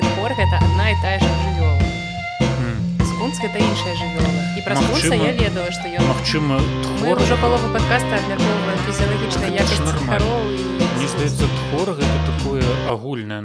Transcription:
Already playing: lead electric guitar A#5
0.01 picked electric bass G#1, snare, open hi-hat
0.38 picked electric bass F1
0.61 picked electric bass F1, kick, open hi-hat
1.05 lead electric guitar G5
1.20 picked electric bass D#2, lead electric guitar A#5, snare, open hi-hat
1.41 lead electric guitar G5
1.58 picked electric bass F1, lead electric guitar F5
1.80 picked electric bass A#1, lead electric guitar F5, kick, open hi-hat
2.18 muted picked electric bass stroke
2.40 picked electric bass C2, snare, open hi-hat
2.78 picked electric bass A#1
3.00 picked electric bass A#1, lead electric guitar C6, kick, open hi-hat
3.20 lead electric guitar A#5
3.40 lead electric guitar F5
3.59 picked electric bass G#1, lead electric guitar C6, snare, open hi-hat
3.81 lead electric guitar A#5
3.97 picked electric bass A#1, lead electric guitar F5
4.19 picked electric bass A#1, lead electric guitar F5, kick, open hi-hat
4.57 muted picked electric bass stroke
4.79 picked electric bass C2, snare, open hi-hat
5.17 picked electric bass A#1, lead electric guitar D#5
5.39 picked electric bass A#1, kick, open hi-hat
5.60 lead electric guitar F5
5.81 lead electric guitar G5
5.98 picked electric bass C2, lead electric guitar C6, snare, open hi-hat
6.20 lead electric guitar C6
6.58 picked electric bass C2, overdriven electric guitar C3 G3 C4, kick, closed hi-hat
6.97 muted picked electric bass stroke, muted overdriven electric guitar stroke, closed hi-hat
7.18 picked electric bass D#2, overdriven electric guitar D#3 A#3 D#4, lead electric guitar D#4 C5, snare, closed hi-hat
7.55 picked electric bass C2, overdriven electric guitar C3 G3, lead electric guitar D4 G4, closed hi-hat
7.78 picked electric bass C2, overdriven electric guitar C3 G3 C4, lead electric guitar D#4 C5, kick, closed hi-hat
8.16 lead electric guitar C4 D#4, closed hi-hat
8.38 picked electric bass A#1, overdriven electric guitar A#2 F3 A#3, lead electric guitar G3 D#4, snare, closed hi-hat
8.76 picked electric bass C2, overdriven electric guitar C3 G3, lead electric guitar G3 D#4, closed hi-hat
8.98 picked electric bass C2, overdriven electric guitar C3 G3 C4, kick, closed hi-hat
9.34 lead electric guitar F3 C#4, muted overdriven electric guitar stroke, kick, closed hi-hat
9.59 picked electric bass D#2, overdriven electric guitar D#3 A#3 D#4, snare, closed hi-hat
9.96 picked electric bass C2, overdriven electric guitar C3 G3, closed hi-hat
10.19 picked electric bass C2, overdriven electric guitar C3 G3 C4, kick, closed hi-hat
10.57 closed hi-hat
10.79 picked electric bass A#1, overdriven electric guitar A#2 F3 A#3, snare, closed hi-hat
11.18 picked electric bass C2, overdriven electric guitar C3 G3, closed hi-hat
11.39 picked electric bass C2, overdriven electric guitar C3 G3 C4, kick, closed hi-hat
11.78 muted overdriven electric guitar stroke, closed hi-hat
12.00 picked electric bass D#2, overdriven electric guitar D#3 A#3 D#4, snare, closed hi-hat
12.38 picked electric bass C2, overdriven electric guitar C3 G3, closed hi-hat
12.61 picked electric bass C2, overdriven electric guitar C3 G3 C4, kick, closed hi-hat

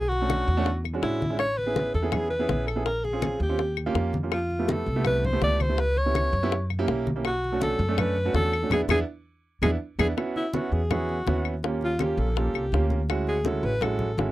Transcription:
Already playing: upright bass B1
0.08 alto saxophone F#4, high bongo, high conga
0.21 grand piano A3 C#4 D4 F#4
0.30 high bongo, high conga, claves
0.48 upright bass E2, high conga
0.57 grand piano A3 C#4 D4 F#4
0.66 high bongo, high conga
0.84 high bongo, high conga, claves
0.93 grand piano G#3 C#4 D4 F#4
1.02 upright bass A1, alto saxophone E4, high bongo, low bongo, high conga
1.21 high bongo, high conga
1.30 grand piano G#3 C#4 D4 E4
1.39 alto saxophone C#5, high bongo, high conga, claves
1.58 alto saxophone B4, high conga
1.66 grand piano B3 C#4 E4 G#4
1.76 high bongo, high conga
1.94 upright bass E2, alto saxophone A4, high conga
2.02 grand piano B3 C#4 E4 G#4
2.12 alto saxophone G#4, high bongo, high conga, low conga, claves
2.30 alto saxophone B4, high conga
2.39 grand piano B3 C#4 E4 G#4
2.49 upright bass A#1, high bongo, low bongo, high conga
2.67 alto saxophone A4, claves
2.76 grand piano B3 C#4 E4 G#4
2.86 alto saxophone A#4, high bongo, high conga
3.04 alto saxophone G#4, high bongo, high conga
3.13 grand piano C4 C#4 F4 G#4
3.22 high bongo, high conga, claves
3.40 upright bass D#2, alto saxophone G4, high conga
3.49 grand piano C4 C#4 F4 G4
3.59 high bongo, high conga
3.77 high bongo, high conga, claves
3.86 grand piano A#3 C#4 F4 G4
3.95 upright bass F2, high bongo, low bongo, high conga
4.13 high bongo, high conga
4.23 grand piano A#3 C#4 F4 G4
4.32 alto saxophone F4, high bongo, high conga, claves
4.51 high conga
4.59 grand piano A3 B3 E4 G4
4.68 alto saxophone A4, high bongo, high conga
4.86 upright bass C2, high conga
4.96 grand piano A3 B3 E4 G4
5.04 alto saxophone B4, high bongo, high conga, low conga, claves
5.25 alto saxophone C5, high conga, low conga
5.33 grand piano A3 B3 E4 G4
5.42 upright bass C#2, alto saxophone D5, high bongo, low bongo, high conga
5.60 alto saxophone C5, high conga, claves
5.69 grand piano A3 B3 E4 G4
5.78 alto saxophone B4, high bongo, high conga
5.97 alto saxophone C#5, high bongo, high conga
6.06 grand piano B3 C#4 E4 G4
6.15 high bongo, high conga, claves
6.33 upright bass F#2, high conga
6.43 grand piano B3 C#4 E4 G4
6.52 high bongo, high conga
6.70 high bongo, high conga, claves
6.79 grand piano A#3 C#4 E4 G4
6.88 upright bass B1, high bongo, low bongo, high conga
7.06 high bongo, high conga
7.16 grand piano A#3 C#4 E4 G4
7.25 alto saxophone F#4, high bongo, high conga, claves
7.44 high conga
7.52 grand piano A3 C#4 D4 F#4
7.61 alto saxophone A4, high bongo, high conga
7.79 upright bass F#2, high conga
7.88 grand piano A3 C#4 D4 A4
7.98 alto saxophone B4, high bongo, high conga, low conga, claves
8.17 high conga
8.25 grand piano A3 C#4 D4 F#4
8.34 upright bass E2, alto saxophone A4, high bongo, low bongo, high conga
8.53 claves
8.62 grand piano A3 C#4 D4 F#4
8.70 upright bass E2, grand piano B3 D4 E4, alto saxophone G#4, high bongo, low conga, claves
8.88 upright bass E2, grand piano B3 D4 E4, alto saxophone G#4, high bongo, low conga, claves
9.62 upright bass E2, grand piano B3 D4 E4, alto saxophone G#4, high bongo, low conga, claves
9.99 upright bass E2, grand piano B3 D4 E4, alto saxophone G#4, high bongo, low conga, claves
10.17 grand piano B3 C#4 E4 F#4, high bongo, high conga, claves
10.36 alto saxophone E4, high conga
10.54 grand piano B3 C#4 E4 F#4, alto saxophone F#4, high bongo, high conga
10.72 upright bass E2, alto saxophone G#4, high conga
10.91 grand piano B3 C#4 E4 G#4, alto saxophone F#4, high bongo, high conga, low conga, claves
11.09 high conga
11.27 upright bass D#2, grand piano B3 C#4 E4 F#4, high bongo, low bongo, high conga
11.45 claves
11.63 grand piano A#3 C#4 F4 G4, high bongo, high conga
11.81 alto saxophone F4, high bongo, high conga
11.99 grand piano A#3 C#4 F4 G4, alto saxophone G4, high bongo, high conga, claves
12.17 upright bass A#1, alto saxophone A4, high conga
12.36 grand piano A#3 C#4 F4 A4, alto saxophone G4, high bongo, high conga
12.54 upright bass C2, high bongo, high conga, claves
12.72 upright bass D2, grand piano A#3 C#4 F4 G4, high bongo, low bongo, high conga
12.90 high bongo, high conga
13.09 grand piano G#3 C#4 E4 F#4, high bongo, high conga, claves
13.27 alto saxophone G#4, high conga
13.45 grand piano G#3 C#4 E4 F#4, alto saxophone A4, high bongo, high conga
13.63 upright bass A1, alto saxophone B4, high conga
13.81 grand piano G#3 C#4 E4 F#4, alto saxophone A4, high bongo, high conga, low conga, claves
13.99 high conga, low conga
14.17 upright bass G#1, grand piano G#3 C#4 E4 F#4, high bongo, low bongo, high conga

